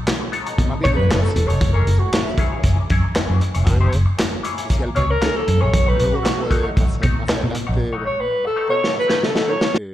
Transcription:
0.07 muted clean electric guitar stroke, snare, clap, closed hi-hat
0.21 muted clean electric guitar stroke
0.32 clean electric guitar B3 D#4 A4 C#5, closed hi-hat
0.46 clean electric guitar B3 D#4 A4 C#5, closed hi-hat
0.58 fingered electric bass B2, clean electric guitar B3 D#4 A4 C#5, kick, closed hi-hat
0.72 muted clean electric guitar stroke
0.84 fingered electric bass B2, clean electric guitar B3 D#4 A4 C#5, alto saxophone C#5, kick, closed hi-hat
0.96 fingered electric bass F#2, alto saxophone B4, muted clean electric guitar stroke
1.09 fingered electric bass F#1, clean electric guitar B3 D#4 A4 C#5, snare, clap, closed hi-hat
1.20 alto saxophone A4
1.35 fingered electric bass E1, muted clean electric guitar stroke, closed hi-hat
1.47 fingered electric bass F1, clean electric guitar B3 D#4 A4 C#5, alto saxophone C#5, closed hi-hat
1.61 fingered electric bass F#1, kick, closed hi-hat
1.73 clean electric guitar A#3 E4 G#4 C#5, alto saxophone A#4
1.86 fingered electric bass F#1, muted clean electric guitar stroke, closed hi-hat
1.99 alto saxophone F#4, muted clean electric guitar stroke
2.13 muted clean electric guitar stroke, snare, clap, closed hi-hat
2.23 alto saxophone E4, muted clean electric guitar stroke
2.38 clean electric guitar A#3 E4 G#4 C#5, kick, closed hi-hat
2.52 clean electric guitar A#3 E4 G#4 C#5
2.63 fingered electric bass F#1, clean electric guitar A#3 E4 G#4 C#5, kick, closed hi-hat
2.79 muted clean electric guitar stroke
2.90 fingered electric bass F#2, clean electric guitar A#3 E4 G#4 C#5, kick, closed hi-hat
3.04 muted clean electric guitar stroke
3.15 clean electric guitar A#3 E4 G#4 C#5, snare, clap, closed hi-hat
3.30 fingered electric bass F#2
3.41 muted clean electric guitar stroke, closed hi-hat
3.54 fingered electric bass F1, clean electric guitar A#3 E4 G#4 C#5, closed hi-hat
3.67 fingered electric bass F#1, muted clean electric guitar stroke, kick, closed hi-hat
3.81 clean electric guitar A#3 E4 G#4 C#5
3.92 fingered electric bass F#1, muted clean electric guitar stroke, closed hi-hat
4.06 muted clean electric guitar stroke
4.17 muted clean electric guitar stroke, snare, clap, closed hi-hat
4.32 muted clean electric guitar stroke
4.43 clean electric guitar A#3 E4 G#4 C#5, closed hi-hat
4.58 clean electric guitar A#3 E4 G#4 C#5, closed hi-hat
4.69 clean electric guitar A#3 E4 G#4 C#5, kick, closed hi-hat
4.83 muted clean electric guitar stroke
4.95 fingered electric bass C#2, clean electric guitar A#3 E4 G#4 C#5, alto saxophone C#5, closed hi-hat
5.09 alto saxophone A#4, muted clean electric guitar stroke
5.21 clean electric guitar A#3 E4 G#4 C#5, snare, clap, closed hi-hat
5.36 alto saxophone A4
5.47 fingered electric bass F#2, muted clean electric guitar stroke, closed hi-hat
5.61 fingered electric bass A#1, clean electric guitar A#3 E4 G#4 C#5, alto saxophone C#5
5.74 fingered electric bass B1, kick, closed hi-hat
5.86 clean electric guitar A3 D#4 F#4 C#5, alto saxophone B4
5.99 fingered electric bass B1, muted clean electric guitar stroke, closed hi-hat
6.12 alto saxophone F#4, muted clean electric guitar stroke
6.25 muted clean electric guitar stroke, snare, clap, closed hi-hat
6.38 alto saxophone A4, muted clean electric guitar stroke
6.50 clean electric guitar A3 D#4 F#4 C#5, kick, closed hi-hat
6.63 clean electric guitar A3 D#4 F#4 C#5
6.76 fingered electric bass B1, clean electric guitar A3 D#4 F#4 C#5, kick, closed hi-hat
6.90 muted clean electric guitar stroke
7.02 fingered electric bass B2, clean electric guitar A3 D#4 F#4 C#5, kick, closed hi-hat
7.16 muted clean electric guitar stroke
7.28 clean electric guitar A3 D#4 F#4 C#5, snare, clap, closed hi-hat
7.43 fingered electric bass B2
7.54 muted clean electric guitar stroke, closed hi-hat
7.67 fingered electric bass A#1, clean electric guitar A3 D#4 F#4 C#5
7.79 muted clean electric guitar stroke
7.93 clean electric guitar A3 D#4 F#4 C#5
8.05 alto saxophone C#5, muted clean electric guitar stroke
8.19 alto saxophone B4, muted clean electric guitar stroke
8.31 muted clean electric guitar stroke
8.45 alto saxophone A4, muted clean electric guitar stroke
8.56 clean electric guitar A3 D#4 F#4 C#5
8.69 clean electric guitar A3 D#4 F#4 C#5, alto saxophone C#5
8.82 clean electric guitar A3 D#4 F#4 C#5, snare
8.96 alto saxophone B4, muted clean electric guitar stroke
9.08 clean electric guitar A3 D#4 F#4 C#5, snare
9.22 alto saxophone A4, muted clean electric guitar stroke, snare
9.34 clean electric guitar A3 D#4 F#4 C#5, snare
9.49 alto saxophone C#5
9.61 muted clean electric guitar stroke, snare
9.74 clean electric guitar C#5, snare

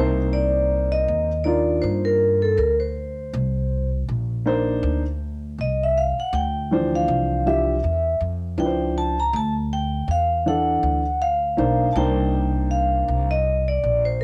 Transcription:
Already playing: upright bass C2, upright piano A#3 C4 D#4 E5 A5, vibraphone C5
0.00 upright piano C5
0.33 vibraphone D5
0.92 vibraphone D#5
1.08 upright bass D#2
1.44 upright piano A#3 D4 D#4 F4, vibraphone D5
1.82 upright bass G2, vibraphone C5
2.05 vibraphone A#4
2.42 vibraphone A4
2.58 upright bass D2, vibraphone A#4
2.80 vibraphone C5
3.33 upright bass C2
4.09 upright bass A#1
4.46 upright piano A#3 D4 D#4 C5
4.83 upright bass D2
5.58 upright bass C2, vibraphone D#5
5.83 vibraphone E5
5.98 vibraphone F5
6.19 vibraphone F#5, muted upright bass stroke
6.33 upright bass D2, vibraphone G5
6.71 upright piano E3 F3 D4 C5
6.95 vibraphone F5
7.08 upright bass C2
7.46 upright piano F3 D4 E4 G4, vibraphone E5
7.84 upright bass E2
8.20 upright bass F2
8.58 upright bass C#2, upright piano F3 D4 E4 B4, vibraphone G5
8.66 upright piano C5
8.98 vibraphone A5
9.20 vibraphone A#5
9.33 upright bass D2, vibraphone A5
9.73 vibraphone G5
10.08 upright bass E2, vibraphone F5
10.46 upright piano E3 D4 E4 A4, vibraphone F#5
10.83 upright bass D2
11.22 vibraphone F5
11.57 upright bass B1, upright piano A#3 D4 D#4 C5
11.93 upright bass C2, upright piano A#3, vibraphone G5 A5
11.97 upright piano D4 D#4 C5
12.71 vibraphone F5
13.08 upright bass C2
13.31 vibraphone D#5
13.68 vibraphone D5
13.83 upright bass A#1
14.05 vibraphone C5

